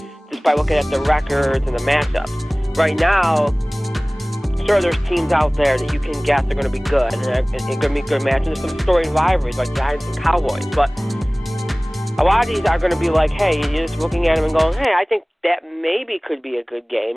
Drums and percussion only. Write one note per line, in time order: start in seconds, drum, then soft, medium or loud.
0.33 snare medium
0.46 snare medium
0.57 kick loud
0.57 crash loud
0.57 shaker medium
0.70 shaker soft
0.81 open hi-hat loud
0.94 clap soft
0.94 shaker medium
1.06 kick loud
1.06 clap loud
1.06 shaker medium
1.19 shaker soft
1.30 open hi-hat loud
1.43 shaker medium
1.54 kick loud
1.54 shaker medium
1.67 shaker soft
1.78 open hi-hat loud
1.91 shaker medium
2.02 kick loud
2.02 clap loud
2.02 shaker medium
2.15 shaker soft
2.27 open hi-hat loud
2.39 shaker medium
2.51 kick loud
2.51 shaker medium
2.64 shaker soft
2.75 open hi-hat loud
2.88 shaker medium
2.99 kick loud
2.99 clap loud
2.99 shaker medium
3.12 shaker soft
3.23 open hi-hat loud
3.36 shaker medium
3.47 kick loud
3.47 shaker medium
3.60 shaker soft
3.72 open hi-hat loud
3.84 shaker medium
3.96 kick loud
3.96 clap loud
3.96 shaker medium
4.08 shaker soft
4.20 open hi-hat loud
4.33 shaker medium
4.44 kick loud
4.44 shaker medium
4.57 shaker soft
4.68 open hi-hat loud
4.81 clap soft
4.81 shaker medium
4.92 kick loud
4.92 clap loud
4.92 shaker medium
5.05 shaker soft
5.17 open hi-hat loud
5.30 shaker medium
5.41 kick loud
5.41 shaker medium
5.54 shaker soft
5.65 open hi-hat loud
5.78 shaker medium
5.89 kick loud
5.89 clap loud
5.89 shaker medium
6.02 shaker soft
6.14 open hi-hat loud
6.26 shaker medium
6.38 kick loud
6.38 shaker medium
6.51 shaker soft
6.62 kick medium
6.62 open hi-hat loud
6.75 shaker medium
6.86 kick loud
6.86 clap loud
6.86 shaker medium
6.99 shaker soft
7.10 open hi-hat loud
7.23 shaker medium
7.34 kick loud
7.34 shaker medium
7.47 shaker soft
7.59 open hi-hat loud
7.72 shaker medium
7.83 kick loud
7.83 clap loud
7.83 shaker medium
7.96 shaker soft
8.07 open hi-hat loud
8.20 shaker medium
8.31 kick loud
8.31 shaker medium
8.44 shaker soft
8.55 open hi-hat loud
8.68 clap soft
8.68 shaker medium
8.80 kick loud
8.80 clap loud
8.80 shaker medium
8.93 shaker soft
9.04 open hi-hat loud
9.17 shaker medium
9.28 kick loud
9.28 shaker medium
9.41 shaker soft
9.52 open hi-hat loud
9.65 shaker medium
9.76 kick loud
9.76 clap loud
9.76 shaker medium
9.89 shaker soft
10.00 open hi-hat loud
10.13 shaker medium
10.25 kick loud
10.25 shaker medium
10.37 shaker soft
10.49 open hi-hat loud
10.62 shaker medium
10.73 kick loud
10.73 clap loud
10.73 shaker medium
10.86 shaker soft
10.97 open hi-hat loud
11.10 shaker medium
11.22 kick loud
11.22 shaker medium
11.34 shaker soft
11.46 open hi-hat loud
11.58 shaker medium
11.70 kick loud
11.70 clap loud
11.70 shaker medium
11.83 shaker soft
11.94 open hi-hat loud
12.07 shaker medium
12.18 kick loud
12.18 shaker medium
12.31 shaker soft
12.42 open hi-hat loud
12.55 clap soft
12.55 shaker medium
12.67 kick loud
12.67 clap loud
12.67 shaker medium
12.80 shaker soft
12.91 open hi-hat loud
13.04 shaker medium
13.15 kick loud
13.15 shaker medium
13.28 shaker soft
13.39 open hi-hat loud
13.52 shaker medium
13.63 kick loud
13.63 clap loud
13.63 shaker medium
13.76 shaker soft
13.88 open hi-hat loud
14.00 shaker medium
14.12 kick loud
14.12 shaker medium
14.25 shaker soft
14.36 kick medium
14.36 open hi-hat loud
14.49 shaker medium
14.60 kick loud
14.60 clap loud
14.60 shaker medium
14.73 clap soft
14.73 shaker soft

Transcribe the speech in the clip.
just by looking at the records and the matchups. Right now, sure, there's teams out there that you can guess are going to be good and it's going to be good matches. And there's some storied rivalries like Giants and Cowboys, but a lot of these are going to be like, hey, you're just looking at them and going, hey, I think that maybe could be a good game.